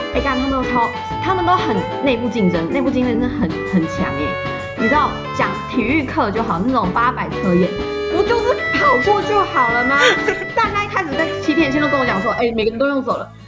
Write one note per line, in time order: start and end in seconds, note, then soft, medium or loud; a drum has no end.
0.00 0.13 G#3 medium
0.00 0.13 B3 medium
0.00 0.13 D4 medium
0.00 0.13 E4 medium
0.00 0.13 G#4 medium
0.00 0.14 D5 loud
0.14 0.91 E2 medium
0.14 0.38 E3 medium
0.14 0.38 B3 medium
0.14 0.38 D4 medium
0.14 0.38 G#4 medium
0.14 0.59 D5 loud
0.14 brush sweep medium
0.14 kick soft
0.14 snare soft
0.61 0.75 E3 medium
0.61 0.75 B3 medium
0.61 0.75 D4 medium
0.61 0.75 G#4 medium
0.61 0.95 B4 medium
0.61 kick soft
0.61 snare medium
0.61 hi-hat pedal medium
0.94 2.53 A4 medium
0.94 snare soft
1.10 1.87 A1 medium
1.10 1.33 E3 medium
1.10 1.33 G3 medium
1.10 1.34 C#4 medium
1.10 1.34 E4 medium
1.10 1.34 A4 medium
1.10 brush sweep medium
1.10 kick soft
1.10 snare soft
1.58 1.70 E3 medium
1.58 1.71 G3 medium
1.58 1.71 C#4 medium
1.58 1.71 E4 medium
1.58 1.74 A4 medium
1.58 1.71 A4 medium
1.58 kick soft
1.58 snare medium
1.58 hi-hat pedal medium
1.74 2.36 C5 medium
1.90 2.04 G3 medium
1.90 2.05 A3 medium
1.90 2.05 C#4 medium
1.90 2.05 E4 medium
1.90 2.05 G4 medium
1.90 snare soft
2.06 2.83 E1 medium
2.06 2.29 E3 medium
2.06 2.29 G3 medium
2.06 2.29 C#4 medium
2.06 2.29 E4 medium
2.06 2.30 A4 medium
2.06 brush sweep soft
2.06 kick soft
2.06 snare soft
2.38 2.53 A4 medium
2.54 2.66 E3 medium
2.54 2.66 G3 medium
2.54 2.66 C#4 medium
2.54 2.66 E4 medium
2.54 2.69 G4 medium
2.54 2.66 A4 medium
2.54 kick soft
2.54 snare medium
2.54 hi-hat pedal medium
2.70 2.85 F4 medium
2.85 3.40 D4 medium
2.85 snare soft
3.01 3.78 G1 medium
3.01 3.24 D3 medium
3.01 3.25 F#3 medium
3.01 3.30 G3 medium
3.01 3.30 B3 medium
3.01 3.25 B3 medium
3.01 3.30 D4 medium
3.01 3.25 D4 medium
3.01 3.31 F#4 medium
3.01 3.31 G4 medium
3.01 3.25 G4 medium
3.01 brush sweep soft
3.01 kick soft
3.01 snare soft
3.49 3.61 D3 medium
3.49 3.61 F#3 medium
3.49 3.62 B3 medium
3.49 3.62 D4 medium
3.49 3.79 G4 medium
3.49 3.62 G4 medium
3.49 3.80 B4 medium
3.49 kick soft
3.49 snare medium
3.49 hi-hat pedal medium
3.82 4.73 F#4 medium
3.82 4.73 C#5 medium
3.82 snare soft
3.97 4.73 F#1 medium
3.97 4.20 C#3 medium
3.97 4.20 E3 medium
3.97 4.20 A#3 medium
3.97 4.20 C#4 medium
3.97 4.20 F#4 medium
3.97 brush sweep medium
3.97 kick soft
3.97 snare soft
4.45 4.57 C#3 medium
4.45 4.57 E3 medium
4.45 4.57 A#3 medium
4.45 4.57 C#4 medium
4.45 4.57 F#4 medium
4.45 kick soft
4.45 snare medium
4.45 hi-hat pedal medium
4.77 5.37 F#3 medium
4.77 5.37 A3 medium
4.77 5.37 C4 medium
4.77 5.37 D4 medium
4.77 5.37 A4 medium
4.77 4.95 A#4 medium
4.77 4.95 E5 loud
4.77 snare soft
4.92 5.69 D2 medium
4.92 5.15 D3 medium
4.92 5.15 A3 medium
4.92 5.16 C4 medium
4.92 5.16 F#4 medium
4.92 5.16 A4 medium
4.92 5.26 A4 medium
4.92 5.26 D5 medium
4.92 brush sweep medium
4.92 kick soft
4.92 snare soft
5.25 5.73 A4 medium
5.25 5.72 C5 medium
5.40 5.52 D3 medium
5.40 5.52 A3 medium
5.40 5.53 C4 medium
5.40 5.52 F#4 medium
5.40 5.53 A4 medium
5.40 kick soft
5.40 snare medium
5.40 hi-hat pedal medium
5.72 5.86 G3 medium
5.72 5.86 B3 medium
5.72 5.87 D4 medium
5.72 5.86 E4 medium
5.72 5.87 G4 medium
5.88 6.64 G1 medium
5.88 6.11 G3 medium
5.88 6.11 B3 medium
5.88 6.11 E4 medium
5.88 6.11 G4 medium
5.88 brush sweep soft
5.88 kick soft
5.88 snare soft
6.35 6.64 G3 medium
6.35 6.47 G3 medium
6.35 6.64 B3 medium
6.35 6.48 B3 medium
6.35 6.64 D4 medium
6.35 6.64 E4 medium
6.35 6.48 E4 medium
6.35 6.64 G4 medium
6.35 6.48 G4 medium
6.35 kick soft
6.35 snare medium
6.35 hi-hat pedal medium
6.68 snare soft
6.83 7.60 D2 medium
6.83 7.06 D3 medium
6.83 7.06 F#3 medium
6.83 7.12 A3 medium
6.83 7.12 B3 medium
6.83 7.06 B3 medium
6.83 7.12 D4 medium
6.83 7.12 F#4 medium
6.83 7.07 F#4 medium
6.83 7.12 A4 medium
6.83 7.07 B4 medium
6.83 brush sweep soft
6.83 kick soft
6.83 snare soft
7.31 7.43 D3 medium
7.31 7.43 F#3 medium
7.31 7.43 B3 medium
7.31 7.64 F#4 medium
7.31 7.44 F#4 medium
7.31 7.64 B4 medium
7.31 7.44 B4 medium
7.31 kick soft
7.31 snare medium
7.31 hi-hat pedal soft
7.62 8.59 G#4 medium
7.62 8.60 D5 loud
7.62 snare soft
7.78 8.55 E2 medium
7.78 8.01 E3 medium
7.78 8.01 B3 medium
7.78 8.02 D4 medium
7.78 8.02 G#4 medium
7.78 brush sweep medium
7.78 kick soft
7.78 snare soft
8.10 8.71 G#3 medium
8.10 8.71 B3 medium
8.10 8.71 D4 medium
8.10 8.71 E4 medium
8.10 8.71 F#4 medium
8.26 8.38 E3 medium
8.26 8.38 B3 medium
8.26 8.39 D4 medium
8.26 8.39 G#4 medium
8.26 kick soft
8.26 snare medium
8.26 hi-hat pedal medium
8.58 9.06 A4 medium
8.58 9.05 E5 loud
8.58 snare soft
8.74 9.50 A1 medium
8.74 8.97 D3 medium
8.74 8.97 G3 medium
8.74 8.97 D4 medium
8.74 8.97 E4 medium
8.74 8.97 A4 medium
8.74 brush sweep soft
8.74 kick soft
8.74 snare soft
9.05 9.20 G3 medium
9.05 9.20 A3 medium
9.05 9.20 D4 medium
9.05 9.20 E4 medium
9.05 9.20 G4 medium
9.05 9.21 A4 medium
9.05 9.20 D5 medium
9.21 9.33 D3 medium
9.21 9.33 G3 medium
9.21 9.34 D4 medium
9.21 9.34 E4 medium
9.21 9.54 A4 medium
9.21 9.34 A4 medium
9.21 9.55 D5 medium
9.21 kick soft
9.21 snare medium
9.21 hi-hat pedal medium
9.54 10.49 A4 medium
9.54 10.49 E5 medium
9.69 10.45 E1 medium
9.69 9.92 D3 medium
9.69 9.92 G3 medium
9.69 9.92 D4 medium
9.69 9.92 E4 medium
9.69 9.92 A4 medium
9.69 brush sweep medium
9.69 kick soft
9.69 snare soft
10.16 10.28 D3 medium
10.16 10.45 G3 medium
10.16 10.29 G3 medium
10.16 10.45 A3 medium
10.16 10.45 D4 medium
10.16 10.29 D4 medium
10.16 10.45 E4 medium
10.16 10.29 E4 medium
10.16 10.45 G4 medium
10.16 10.29 A4 medium
10.16 kick soft
10.16 snare medium
10.16 hi-hat pedal medium
10.48 snare soft
10.63 11.40 G1 medium
10.63 10.87 G3 medium
10.63 10.87 B3 medium
10.63 10.87 E4 medium
10.63 10.87 G4 medium
10.63 brush sweep soft
10.63 kick soft
10.63 snare soft
11.11 11.24 G3 medium
11.11 11.59 G3 medium
11.11 11.59 B3 medium
11.11 11.24 B3 medium
11.11 11.60 D4 medium
11.11 11.59 E4 soft
11.11 11.24 E4 medium
11.11 11.60 G4 medium
11.11 11.42 G4 medium
11.11 11.24 G4 medium
11.11 11.42 D5 medium
11.11 kick soft
11.11 snare medium
11.11 hi-hat pedal medium
11.44 12.35 C#5 medium
11.44 12.35 E5 loud
11.44 snare soft
11.59 12.35 F#1 medium
11.59 11.82 C#3 medium
11.59 11.82 F#3 medium
11.59 11.82 A3 medium
11.59 11.83 D4 medium
11.59 11.83 F#4 medium
11.59 brush sweep medium
11.59 kick soft
11.59 snare soft
12.06 12.19 C#3 medium
12.06 12.19 F#3 medium
12.06 12.19 A3 medium
12.06 12.19 D4 medium
12.06 12.19 F#4 medium
12.06 kick soft
12.06 snare medium
12.06 hi-hat pedal medium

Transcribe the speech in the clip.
哎，干他们都超，他们都很内部竞争，内部竞争真的很很强哎。你知道讲体育课就好，那种八百测验，不就是跑过就好了吗？大家一开始在七天前都跟我讲说，哎，每个人都用走了。